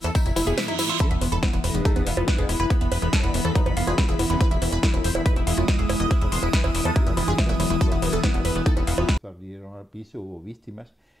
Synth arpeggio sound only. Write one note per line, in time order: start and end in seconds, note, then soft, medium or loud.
0.15 0.22 D#4 loud
0.36 0.43 E4 loud
0.47 0.51 E5 loud
0.58 0.65 E5 loud
0.68 0.72 D#4 medium
0.79 0.86 E4 medium
0.89 0.96 F4 loud
1.00 1.07 E4 loud
1.11 1.18 E5 medium
1.32 1.39 E4 medium
1.43 1.50 E4 medium
1.53 1.63 E4 medium
1.85 1.92 D#4 loud
2.06 2.13 F5 loud
2.17 2.27 F4 loud
2.28 2.35 E4 medium
2.38 2.45 G#4 loud
2.49 2.53 E4 loud
2.60 2.64 E4 loud
2.70 2.77 E4 loud
2.81 2.88 E5 medium
3.02 3.09 E4 medium
3.13 3.20 E4 medium
3.24 3.34 E4 medium
3.55 3.62 D#4 loud
3.77 3.84 F5 loud
3.87 3.97 F4 loud
3.98 4.05 E4 medium
4.09 4.16 G#4 loud
4.19 4.23 E4 loud
4.30 4.34 E4 loud
4.41 4.48 E4 loud
4.51 4.58 E5 medium
4.72 4.79 E4 medium
4.83 4.90 E4 medium
4.94 5.04 E4 medium
5.26 5.33 D#4 loud
5.47 5.54 F5 loud
5.58 5.68 F4 loud
5.68 5.75 E4 medium
5.79 5.86 G#4 loud
5.89 5.94 E4 loud
6.00 6.04 E4 loud
6.11 6.18 E4 loud
6.21 6.28 E5 medium
6.43 6.50 E4 medium
6.53 6.60 E4 medium
6.64 6.74 E4 medium
6.96 7.03 D#4 loud
7.17 7.21 E4 loud
7.28 7.35 F4 medium
7.38 7.45 E4 medium
7.49 7.59 B4 medium
7.60 7.67 E4 loud
7.70 7.75 E4 loud
7.81 7.88 E4 loud
7.92 7.99 E5 medium
8.13 8.20 E4 medium
8.24 8.30 E4 medium
8.34 8.44 E4 medium
8.66 8.73 D#4 loud
8.87 8.94 F5 loud
8.98 9.08 F4 loud
9.09 9.16 E4 medium